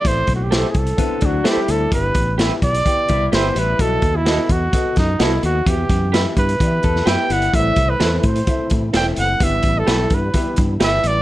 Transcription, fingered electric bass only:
X:1
M:4/4
L:1/16
Q:1/4=128
K:Ador
V:1 name="Fingered electric bass" clef=bass
A,,,2 B,,,4 C,,2 z2 D,,2 z2 D,,2 | G,,,2 A,,,4 B,,,2 z2 C,,2 G,,,2 A,,,2 | B,,,2 ^D,,4 E,,2 z2 F,,2 C,,2 D,,2 | E,,2 F,,4 G,,2 E,2 E,,2 F,, z G,,,2 |
A,,,2 C,,2 E,,2 A,,2 z2 A,,2 E,,,2 F,,,2 | G,,,2 A,,,2 B,,,2 G,,2 z2 G,,2 G,,,2 A,,,2 |]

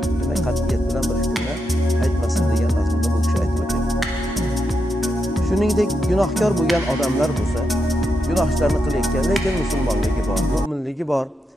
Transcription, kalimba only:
X:1
M:4/4
L:1/16
Q:"Swing 16ths" 1/4=90
K:Ebm
V:1 name="Kalimba"
E4 G E B, z2 G D z G z B, z | E4 G E B, z2 G D z G z B, z | E4 G E B, z2 G D z G z B, z | E4 G E B, z2 G E z E z E z |]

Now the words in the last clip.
demak qat'iyat bilan bir hukmni aytmasin degan mazmunda bu kishi aytib o'tyaptilar. Shuningdek gunohkor bo'lgan odamlar bo'lsa gunoh ishlarni qilayotgan lekin musulmonligi bor mo'minligi bor